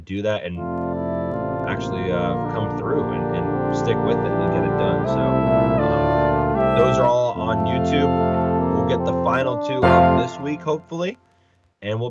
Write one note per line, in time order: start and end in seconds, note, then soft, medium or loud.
0.56 1.34 F2 soft
0.56 2.09 C3 soft
0.56 1.29 A3 soft
0.56 0.92 F4 soft
0.56 1.70 D5 medium
0.95 1.34 E4 soft
1.32 2.09 A1 medium
1.32 1.72 A3 soft
1.32 2.07 F4 soft
1.69 2.07 A#3 soft
1.69 2.07 C5 medium
2.06 2.81 A#1 soft
2.06 2.81 D3 soft
2.06 2.81 A#3 soft
2.06 2.47 F4 soft
2.06 2.80 A#4 medium
2.45 2.81 D4 medium
2.81 5.07 A#1 medium
2.81 4.31 D3 medium
2.81 3.57 A#3 medium
2.81 5.06 D4 medium
2.81 5.07 G4 medium
3.55 3.92 C4 medium
3.92 4.29 A#3 medium
4.30 4.69 E3 medium
4.30 5.07 G3 medium
4.67 5.04 D3 medium
5.05 5.81 C2 medium
5.05 5.41 C3 medium
5.05 5.79 A3 medium
5.05 5.81 E4 medium
5.05 5.80 E5 loud
5.42 5.81 A#2 medium
5.78 6.57 D2 medium
5.78 6.18 A2 medium
5.78 7.03 A3 medium
5.78 6.57 F4 medium
5.78 6.38 D5 loud
6.17 6.55 A#2 medium
6.55 7.08 C2 medium
6.55 7.06 C3 medium
6.55 7.07 G4 medium
6.55 7.06 E5 loud
7.36 9.44 F2 medium
7.36 9.44 C3 medium
7.36 8.06 A3 medium
7.36 9.44 A4 medium
7.36 8.96 F5 loud
8.17 8.60 A3 medium
8.59 8.99 A#3 medium
9.00 9.41 C4 medium
9.41 9.81 D4 medium
9.82 10.18 F2 loud
9.82 10.19 C3 medium
9.82 10.18 A3 medium
9.82 10.19 F4 medium
9.82 10.18 F5 loud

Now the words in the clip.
do that and actually uh, come through and, and stick with it and get it done. So um, those are all on YouTube. We'll get the final two up this week, hopefully and we'll